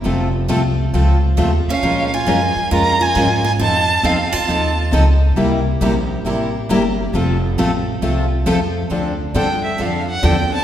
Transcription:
X:1
M:4/4
L:1/8
Q:"Swing" 1/4=136
K:Fphr
V:1 name="Violin"
z6 z f- | f a3 b a2 a | =a2 f a3 z2 | z8 |
z8 | [K:Dm] z2 g e f ^f g a |]
V:2 name="Steel-string acoustic guitar"
z6 z D- | D F3 F F2 F | F2 C F3 z2 | z8 |
z8 | [K:Dm] z8 |]
V:3 name="Steel-string acoustic guitar"
[F,=A,CF=A] z [F,A,CFA] z [F,A,CFA] z [F,A,CFA] z | [F,A,DFB] z [F,A,DFB] z [F,A,DFB] z [F,A,DFB] z | [F,CE=A] z [F,CEA] z [F,CEA] z [F,CEA] z | [C,=G,B,=E=G] z [C,G,B,EG] z [C,G,B,EG] z [C,G,B,EG] z |
[F,=A,CF=A] z [F,A,CFA] z [F,A,CFA] z [F,A,CFA] z | [K:Dm] [D,F,CDA] z [D,F,CDA] z [D,F,CDA] z [D,F,CDA] [CDA] |]
V:4 name="Steel-string acoustic guitar"
[F,=A,CF=A] z [F,A,CFA] z [F,A,CFA] z [F,A,CFA] z | [F,A,DFB] z [F,A,DFB] z [F,A,DFB] z [F,A,DFB] z | [F,CE=A] z [F,CEA] z [F,CEA] z [F,CEA] z | [C,=G,B,=E=G] z [C,G,B,EG] z [C,G,B,EG] z [C,G,B,EG] z |
[F,=A,CF=A] z [F,A,CFA] z [F,A,CFA] z [F,A,CFA] z | [K:Dm] [D,F,CDA] z [D,F,CDA] z [D,F,CDA] z [D,F,CDA] z |]
V:5 name="Upright bass" clef=bass
F,,,2 C,,2 D,,2 E,, z | B,,2 G,, z F,,2 A,,2 | F,,2 =E,, z _E,,2 D,,2 | C,,2 B,,,2 =A,,,2 =G,,,2 |
F,,,2 =A,,,2 C,,2 F,,2 | [K:Dm] D,,2 G,,2 F,,2 E,,2 |]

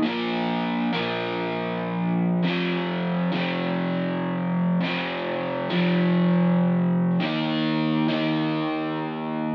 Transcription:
X:1
M:4/4
L:1/8
Q:1/4=100
K:Bb
V:1 name="Overdriven electric guitar" clef=bass
[B,,F,B,]3 [B,,F,B,]4- [B,,F,B,] | [F,,C,F,]3 [F,,C,F,]4- [F,,C,F,] | [F,,C,F,]3 [F,,C,F,]4- [F,,C,F,] | [E,B,E]3 [E,B,E]4- [E,B,E] |]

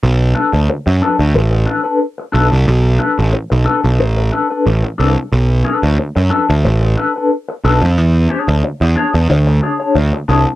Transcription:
X:1
M:4/4
L:1/16
Q:1/4=91
K:Bdor
V:1 name="Clean electric guitar"
z2 [DAB] z3 [DAB] z3 [DAB] [DAB] z2 [DAB] z | z2 [DAB] z3 [DAB] z3 [DAB] [DAB] z2 [DAB] z | z2 [DAB] z3 [DAB] z3 [DAB] [DAB] z2 [DAB] z | z2 [DGc] z3 [DGc] z3 [DGc] [DGc] z2 [DGc] z |]
V:2 name="Picked electric bass" clef=bass
B,,,2 z D,, z F,, z D,, A,,,2 z4 B,,, =C,, | B,,,2 z A,,, z B,,, z B,,, A,,,2 z2 A,,, z =C,, z | B,,,2 z D,, z F,, z D,, A,,,2 z4 B,,, ^E,, | E,,2 z D,, z E,, z E,, D,,2 z2 D,, z =C,, z |]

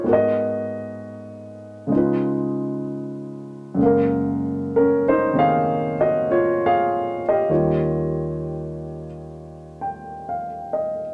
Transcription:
X:1
M:4/4
L:1/8
Q:"Swing" 1/4=65
K:Gblyd
V:1 name="Grand piano"
[Ge]4 z4 | z2 (3[DB] [Ec] [Af]- (3[Af] [Ge] [Fd] [Af] [=Ge]- | [=Ge]3 z2 =g f e |]
V:2 name="Grand piano"
[A,,A,_CGB]4 [D,A,EF_c]4 | [G,,D,A,B,Bf]3 [C,E,B,d]4- [C,E,B,d] | [E,,E,=G,Fd]8 |]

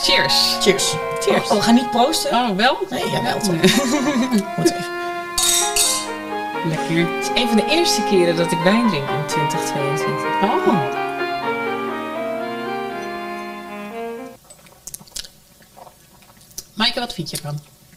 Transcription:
X:1
M:6/8
L:1/16
Q:3/8=85
K:Fm
V:1 name="Violin"
b2 a2 f2 g2 =e2 g2 | a6 z6 | b2 a2 f2 g2 f2 =e2 | f8- f2 a2 |
c'2 b2 a2 b2 a2 g2 | a8- a2 b2 | c'2 =b2 g2 _b2 a2 g2 | c'2 b2 _g2 a2 =g2 f2 |
b2 g2 e2 =e2 f2 g2 | f6 z6 |]
V:2 name="Viola"
d6 c6 | A8- A z3 | B2 A2 F2 G2 F2 =E2 | F8- F2 A2 |
c2 B2 A2 B2 A2 G2 | A8- A2 B2 | c2 =B2 G2 _B2 A2 G2 | c2 B2 _G2 A2 =G2 F2 |
B2 G2 E2 =E2 F2 G2 | F6 z6 |]
V:3 name="Violin"
_G6 B6 | A8- A2 z2 | F6 =E6 | F6 F6 |
E6 D6 | C2 B,2 C8 | =D6 E6 | E6 F6 |
D6 B,6 | A,6 A,2 B,2 C2 |]
V:4 name="Cello" clef=bass
B,,6 =E,,6 | F,,8- F,,2 z2 | F,,6 C,,6 | F,,6 G,,6 |
A,,6 E,,6 | A,,12 | G,,6 C,6 | A,,6 D,6 |
B,,6 C,6 | F,,8- F,,2 z2 |]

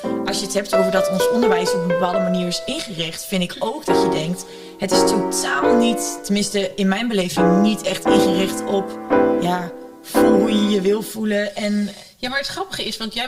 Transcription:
X:1
M:4/4
L:1/8
Q:"Swing 16ths" 1/4=86
K:Am
V:1 name="Grand piano"
[A,,G,C] z (3e d B (3A B c e2 | z3 [^F,^CEG^A] z2 [F,CEGA]2 | [DFAB] z4 [E,DF^GB] z [A,,CDE=GB]- | [A,,CDEGB]2 [A,,CDEGB] z2 [A,,CDEGB] z2 |]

